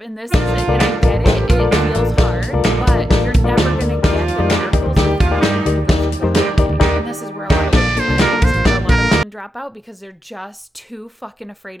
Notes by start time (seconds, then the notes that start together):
0.32 A#1 D3 F3 A#3 F4 A4 A#4 D5, kick, snare, closed hi-hat
0.46 snare
0.56 closed hi-hat, muted conga
0.67 C2 F4 A4 A#4 D5, high conga
0.79 A#3 F4 A4 D5, finger snap, snare, closed hi-hat, high conga
1.03 A#1 F4 A4 A#4 D5, kick, closed hi-hat, low conga
1.14 A1, low conga
1.24 A1 G3 F4 G4 A4 A#4 C5, kick, snare, closed hi-hat, muted conga
1.49 A#1 F3 F4, kick, closed hi-hat, muted conga
1.59 F4 A4 A#4 D5, high conga
1.71 D2 D3 A#3 D4 F4 A4 D5, finger snap, snare, closed hi-hat
1.85 high conga
1.95 A1 F4 A4 A#4 D5, closed hi-hat, muted conga, low conga
2.17 A#1 F4 A4 A#4 D5, kick, snare, closed hi-hat, muted conga
2.42 closed hi-hat, muted conga
2.53 C2 F4 A4 A#4 D5, high conga
2.63 A#1 A#3 F4 A4 D5, finger snap, snare, closed hi-hat, muted conga, high conga
2.87 A1 F4 A4 A#4 D5, kick, closed hi-hat, muted conga, low conga
2.99 low conga
3.10 A1 F4 A4 A#4 D5, kick, snare, closed hi-hat
3.34 A#1, kick, closed hi-hat, muted conga
3.44 F4 A4 A#4 D5, high conga
3.57 D2 A#3 F4 A4 C5 D5, finger snap, snare, closed hi-hat, muted conga
3.70 high conga
3.79 D2 A#4 D5, closed hi-hat, low conga
4.03 D#2 D#3 F3 D#4 F4 G4 A#4 D5, kick, snare, closed hi-hat
4.16 snare
4.28 closed hi-hat, muted conga
4.38 F2 D#4 G4 A#4 D5, high conga
4.50 D4 G4 A#4 D5, finger snap, snare, closed hi-hat, high conga
4.73 D#2 D#4 G4 A#4 D5, kick, closed hi-hat, low conga
4.85 D2, low conga
4.96 D2 G3 D#4 G4 A#4 D5, kick, snare, closed hi-hat, muted conga
5.20 D#2 F3 F4, kick, closed hi-hat, muted conga
5.31 D#4 G4 A#4 D5, high conga
5.41 G2 D#3 D4 D#4 G4 A#4 D5, finger snap, snare, closed hi-hat
5.55 high conga
5.65 D2 D#4 G4 A#4 D5, closed hi-hat, low conga
5.89 D#2 D#4 G4 A#4 D5, kick, snare, closed hi-hat
6.01 snare
6.12 closed hi-hat, muted conga
6.22 F2 D#4 G4 A#4 C5, high conga
6.34 D4 G4 A#4 D5, finger snap, snare, closed hi-hat, muted conga, high conga
6.57 D#2 D#4 G4 A#4 D5, kick, closed hi-hat, low conga
6.69 D2, low conga
6.80 D#2 D#3 D4 D#4 G4 A#4 D5, kick, snare, crash
7.49 D#2 D#3 D4 D#4 G4 A#4 D5 D#5 G5, kick, snare, crash
7.72 A#1 D3 A#3 D4 F4 A4 D5, kick, snare, crash
7.96 A#3 D4 F4 A4 C5, closed hi-hat
8.08 C2
8.18 A#3 F4 A4 A#4 D5, finger snap, snare, closed hi-hat
8.32 A#3 D4 F4 A4
8.42 A#1 C5, kick, closed hi-hat
8.53 A1, closed hi-hat
8.65 A1 A#3 D4 F4 A#4 D5, kick, snare, closed hi-hat
8.88 A#1 A#3 D4 F4 A4 A#4, kick, closed hi-hat
9.11 D2 A#3 F4 A4 D5, finger snap, snare, closed hi-hat